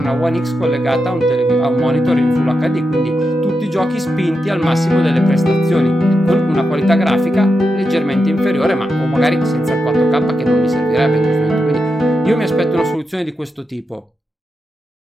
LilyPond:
\new Staff \with { instrumentName = "Nylon-string guitar" } { \time 4/4 \key e \minor \tempo 4 = 56 << { r8. c''16 r2. | r8. g'8 r2 r8. | r8. a'8 r2 r8. | } \\ { b,16 dis'16 b'8 b'16 b16 dis16 b16 dis16 dis'16 b'16 c''16 b'16 b16 dis16 b16 | e16 b16 g8 b16 g16 b16 g'16 g16 b16 g16 g'16 b16 g16 b16 g'16 | dis16 b16 a8 b16 a16 b16 a'16 dis16 b16 a16 a'16 b16 a16 b16 a'16 | } >> }